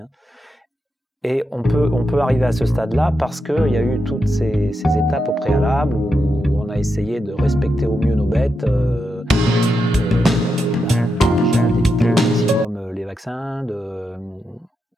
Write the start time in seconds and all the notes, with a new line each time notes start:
1.64 A#1 C3 F3 A#3 D#4 G#4
2.29 A#1
2.61 A#1
2.94 D#2
3.57 G#1 F#3 A3 C4 D#4 G#4
4.22 G#1
4.54 G#1
4.85 D#2 F#5
5.16 D#5
5.48 C#2 C3 F3 A#3 D#4 G#4
6.12 C#2
6.44 C#2
6.75 G#1
7.38 C#2 D3 G#3 B3 C#4 F4
8.02 C#2
8.35 C#2
8.66 B1
9.30 A#1 C3 F3 A#3 D#4 G#4, kick, crash, muted conga, low conga
9.47 A#2, high conga, low conga
9.63 closed hi-hat
9.94 kick, closed hi-hat, low conga
10.11 A#1, high conga, low conga
10.25 C3 F3 A#3 D#4 G#4, snare, closed hi-hat, muted conga, low conga
10.43 low conga
10.58 closed hi-hat
10.74 high conga, low conga
10.89 A#2, closed hi-hat, low conga
11.20 F2 C3 F3 A#3 D#4 F4, kick, closed hi-hat, muted conga, low conga
11.38 high conga, low conga
11.53 A#2, closed hi-hat
11.69 A#1
11.85 kick, closed hi-hat, low conga
12.00 A#2, high conga, low conga
12.17 C3 F3 A#3 D#4 G#4, snare, closed hi-hat, muted conga, low conga
12.34 low conga
12.48 C#5, closed hi-hat